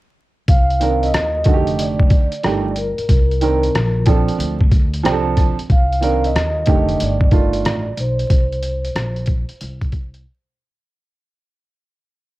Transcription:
0.48 C2 F5, kick, closed hi-hat
0.70 closed hi-hat
0.80 D#3 C4 D4 A#4, closed hi-hat
1.03 D#5, closed hi-hat
1.14 D#2, cross-stick, closed hi-hat
1.44 F1 D3 D#3 A3 F#4, kick, closed hi-hat
1.54 G4
1.67 closed hi-hat
1.79 D5, closed hi-hat
1.99 kick
2.10 kick, closed hi-hat
2.32 closed hi-hat
2.43 G1 D#3 A3 D4 G4, cross-stick, closed hi-hat
2.76 A#4, closed hi-hat
2.98 muted upright bass stroke, closed hi-hat
3.09 C2, kick, closed hi-hat
3.31 closed hi-hat
3.41 D#3 C4 D4 A#4, closed hi-hat
3.63 closed hi-hat
3.74 A#1, cross-stick, closed hi-hat
4.06 F3 C4 D4 A4, kick, closed hi-hat
4.28 muted upright bass stroke, closed hi-hat
4.38 D2, closed hi-hat
4.60 kick
4.71 kick, closed hi-hat
4.94 closed hi-hat
5.03 C2 F3 C4 D4 G4, cross-stick, closed hi-hat
5.12 A4
5.37 kick, cross-stick, closed hi-hat
5.59 muted upright bass stroke, closed hi-hat
5.70 C2 F5, kick, closed hi-hat
5.92 closed hi-hat
6.01 D#3 C4 D4 A#4, closed hi-hat
6.24 D#5, closed hi-hat
6.35 D#2, cross-stick, closed hi-hat
6.66 F1 D3 D#3 A3 G4, kick, closed hi-hat
6.89 closed hi-hat
7.00 G1 D5, closed hi-hat
7.21 kick
7.31 D#3 A3 D4 F4, kick, closed hi-hat
7.53 closed hi-hat
7.65 A1, cross-stick, closed hi-hat
7.97 B1 C5, closed hi-hat
8.19 closed hi-hat
8.30 C2, kick, closed hi-hat
8.53 closed hi-hat
8.63 closed hi-hat
8.85 closed hi-hat
8.95 A#1, cross-stick, closed hi-hat
9.16 closed hi-hat
9.26 kick, closed hi-hat
9.49 muted upright bass stroke, closed hi-hat
9.61 C2, closed hi-hat
9.81 kick, closed hi-hat
9.92 kick, closed hi-hat
10.14 closed hi-hat

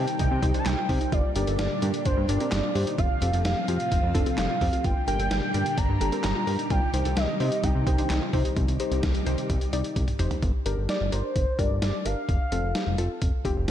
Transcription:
Already playing: C3 D#3 G3 D#4 G4 C5 G5
0.08 closed hi-hat
0.19 C2 D#4 G5, kick, closed hi-hat
0.31 C3
0.43 C2 D#4 G4 C5, kick, closed hi-hat
0.54 D4 D#4 G4 C5, closed hi-hat
0.59 A5
0.66 C2 D#4 G5, snare, clap, closed hi-hat
0.78 F4
0.89 C3 D#4 G4 C5, kick, open hi-hat
1.01 D#4, closed hi-hat
1.12 G1 A#2 D3 D4 F4 G4 D5, kick, closed hi-hat
1.36 G1 D4 G4 A#4 D5, closed hi-hat
1.47 G1 A4, closed hi-hat
1.59 G1, snare, closed hi-hat
1.82 G2 D4 G4 A#4, closed hi-hat
1.94 closed hi-hat
2.05 G1 D4 C5, kick, closed hi-hat
2.17 G2
2.29 G1 D4 G4 A#4 D5, closed hi-hat
2.40 C4 D4 G4 A#4, closed hi-hat
2.52 G1 D4, snare, clap, closed hi-hat
2.64 F4
2.75 G2 D4 G4 C5, open hi-hat
2.87 D#4, closed hi-hat
2.98 F1 A2 C3 F3 C4 F4 F5, kick, closed hi-hat
3.22 F1 C4 F4 G4 A4, closed hi-hat
3.33 F1 A4, closed hi-hat
3.45 F1 F5, snare, closed hi-hat
3.68 F2 C4 F4 G4, closed hi-hat
3.80 closed hi-hat
3.91 F1 C4, kick, closed hi-hat
4.03 F2
4.15 F1 C4 D4 F4 A4, kick, closed hi-hat
4.26 C4 F4 A4, closed hi-hat
4.38 F1 D4 F5, snare, clap, closed hi-hat
4.50 F4
4.61 F2 C4 F4 G4 A4, kick, open hi-hat
4.73 F4, closed hi-hat
4.84 G1 A#2 D3 G3 D4 F4 G4 G5, kick, closed hi-hat
5.08 G1 D4 G4 A#4 G5, closed hi-hat
5.19 G1 A4, closed hi-hat
5.31 G1, snare, closed hi-hat
5.54 G2 D4 G4 A#4, closed hi-hat
5.66 closed hi-hat
5.77 G1 D4 A#5, kick, closed hi-hat
5.89 G2
6.01 G1 D4 G4 A4, closed hi-hat
6.12 C4 D4 G4 A#4, closed hi-hat
6.24 G1 D4 A#5, snare, clap, closed hi-hat
6.36 F4
6.47 G2 D4 G4 A#4, open hi-hat
6.59 D#4, closed hi-hat
6.70 C2 C3 D#3 D#4 F4 G5, kick, closed hi-hat
6.94 C2 D#4 G4 C5, closed hi-hat
7.05 C2 A4, closed hi-hat
7.17 C2 D#5, snare, closed hi-hat
7.40 C3 D#4 G4 C5, open hi-hat
7.52 closed hi-hat
7.64 C2 D#4 G5, kick, closed hi-hat
7.75 C3
7.87 C2 D#4 G4 C5, kick, closed hi-hat
7.98 D4 D#4 G4 C5, closed hi-hat
8.10 C2 D#4, snare, clap, closed hi-hat
8.22 F4
8.33 C3 D#4 G4 C5, kick, open hi-hat
8.45 D#4, closed hi-hat
8.56 C2 C3 D#3 G3 D#4 G4, kick, closed hi-hat
8.68 C2, closed hi-hat
8.80 D#4 G4 C5, closed hi-hat
8.91 C2, closed hi-hat
9.03 C2, kick, snare, closed hi-hat
9.15 closed hi-hat
9.26 C2 D#4 G4 C5, closed hi-hat
9.38 closed hi-hat
9.50 C2, kick, closed hi-hat
9.61 closed hi-hat
9.73 C2 D#4 G4 D5, closed hi-hat
9.84 closed hi-hat
9.96 C2, kick, closed hi-hat, high tom
10.08 closed hi-hat, mid tom
10.19 F1 D#4 G4 C5, closed hi-hat, mid tom
10.31 closed hi-hat, floor tom
10.42 G1, kick, closed hi-hat
10.66 G1 D4 G4 A#4, closed hi-hat
10.78 G1
10.89 D5, snare, closed hi-hat
11.01 G1
11.12 G1 D4 G4 A#4 C5, closed hi-hat
11.36 G1, kick, closed hi-hat
11.59 G1 D4 G4 A#4 D5, kick, closed hi-hat
11.71 G1
11.82 G1 D5, snare, closed hi-hat
12.05 G1 D4 G4 A#4 F5, closed hi-hat
12.29 F1, kick, closed hi-hat
12.52 F1 C4 F4 A4, closed hi-hat
12.64 F1
12.75 snare, closed hi-hat
12.87 F1
12.98 F1 C4 F4 A4, closed hi-hat
13.22 F1, kick, closed hi-hat
13.45 F1 C4 F4 G4, kick, closed hi-hat
13.57 F1

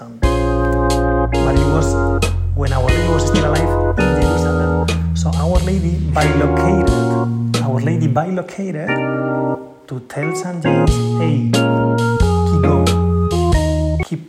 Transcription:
0.22 A#1 C#4 F4 G#4 C5, kick, open hi-hat
0.90 closed hi-hat
1.32 C#4 F4 G#4 A#4, open hi-hat
1.56 F1, kick, open hi-hat
2.22 cross-stick, closed hi-hat
2.67 open hi-hat
2.88 F1 D#4 F4 G#4 B4, kick, open hi-hat
3.34 snare
3.55 closed hi-hat
3.98 C#2 B3 D4 G#4 A#4, open hi-hat
4.22 E2, kick, open hi-hat
4.88 cross-stick, closed hi-hat
5.33 open hi-hat
5.55 D#2, kick, open hi-hat
6.21 C#4 F4 F#4 A#4, closed hi-hat
6.87 A#2, kick, open hi-hat
7.54 cross-stick, closed hi-hat
8.87 C3 D4 D#4 G4 A#4
10.23 F#4
10.64 A#2 C4 C#4 F4 G#4 A#4
10.87 A#2, kick, open hi-hat
11.53 G#3 C#4 F4 A#4, closed hi-hat
11.98 open hi-hat
12.20 F2 G#4, kick, open hi-hat
12.63 G#3 C#4 F4
12.86 cross-stick, closed hi-hat
13.30 E2 F4, open hi-hat
13.52 D#2 D#4, kick, open hi-hat
14.00 F#4

